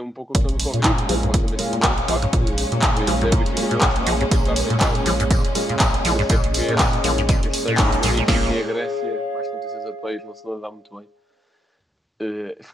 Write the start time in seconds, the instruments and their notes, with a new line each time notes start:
0.35 sub bass A#1, acid bass A#2, string section A#2 G#3 C#4, ambient pad G#4, kick, closed hi-hat
0.49 closed hi-hat
0.60 open hi-hat
0.67 ambient pad C#5
0.74 acid bass A#2, sub bass A#2, closed hi-hat
0.78 ambient pad F5
0.84 acid bass A#2, kick, clap, closed hi-hat
0.98 closed hi-hat
1.09 sub bass A#1, acid bass F3, grand piano G#3 A#3 C#4 F4, open hi-hat
1.23 acid bass G#2, closed hi-hat
1.34 acid bass A#2, kick, closed hi-hat
1.48 sub bass F1, closed hi-hat
1.59 grand piano G#3 A#3 C#4 F4, open hi-hat
1.73 acid bass A#2, closed hi-hat
1.83 sub bass A#1, acid bass A#2, kick, clap, closed hi-hat
1.98 closed hi-hat
2.08 sub bass A#1, acid bass F3, open hi-hat
2.22 acid bass G#2, closed hi-hat
2.33 sub bass A#1, acid bass A#2, kick, closed hi-hat
2.47 closed hi-hat
2.58 open hi-hat
2.72 sub bass A#2, acid bass A#2, closed hi-hat
2.82 acid bass A#2, kick, clap, closed hi-hat
2.97 closed hi-hat
3.07 sub bass A#1, acid bass F3, grand piano G#3 A#3 C#4 F4, open hi-hat
3.21 acid bass G#2, closed hi-hat
3.32 acid bass A#2, kick, closed hi-hat
3.46 sub bass F1, closed hi-hat
3.57 grand piano G#3 A#3 C#4 F4, open hi-hat
3.71 acid bass A#2, closed hi-hat
3.81 sub bass A#1, acid bass A#2, kick, clap, closed hi-hat
3.96 closed hi-hat
4.06 sub bass A#1, acid bass F3, open hi-hat
4.21 acid bass G#2, closed hi-hat
4.31 sub bass A#1, acid bass A#2, kick, closed hi-hat, tambourine
4.45 closed hi-hat
4.56 open hi-hat, tambourine
4.70 sub bass A#2, acid bass A#2, closed hi-hat
4.80 acid bass A#2, kick, snare, clap, closed hi-hat, tambourine
4.87 ambient pad D#5
4.95 closed hi-hat
5.06 sub bass A#1, acid bass F3, grand piano G#3 A#3 C#4 F4, open hi-hat, tambourine
5.20 acid bass G#2, closed hi-hat
5.31 acid bass A#2, kick, closed hi-hat, tambourine
5.45 sub bass F1, closed hi-hat
5.55 grand piano G#3 A#3 C#4 F4, open hi-hat, tambourine
5.69 acid bass A#2, closed hi-hat
5.80 sub bass A#1, acid bass A#2, kick, snare, clap, closed hi-hat, tambourine
5.94 snare, closed hi-hat
6.05 sub bass A#1, acid bass F3, open hi-hat, tambourine
6.18 acid bass G#2, snare, closed hi-hat
6.29 sub bass A#1, acid bass A#2, kick, closed hi-hat, tambourine
6.44 closed hi-hat
6.54 open hi-hat, tambourine
6.69 sub bass A#2, acid bass A#2, closed hi-hat
6.79 acid bass A#2, kick, snare, clap, closed hi-hat, tambourine
6.93 closed hi-hat
7.04 sub bass A#1, acid bass F3, grand piano G#3 A#3 C#4 F4, snare, open hi-hat, tambourine
7.18 acid bass G#2, closed hi-hat
7.29 acid bass A#2, kick, closed hi-hat, tambourine
7.43 sub bass F1, closed hi-hat
7.54 open hi-hat, tambourine
7.68 acid bass A#2, closed hi-hat
7.78 sub bass A#1, acid bass G#2, grand piano G#3 A#3 C#4 D#4, kick, snare, clap, closed hi-hat, tambourine
7.92 closed hi-hat
8.03 sub bass A#1, acid bass A#2, grand piano G#3 A#3 C#4 G#4, open hi-hat, tambourine
8.17 acid bass A#2, closed hi-hat
8.28 sub bass A#1, string section A#2 G#3 C#4, acid bass A#2, grand piano G#3 A#3 C#4 F4, ambient pad G#4, kick, snare, crash
8.37 ambient pad C#5
8.44 ambient pad F5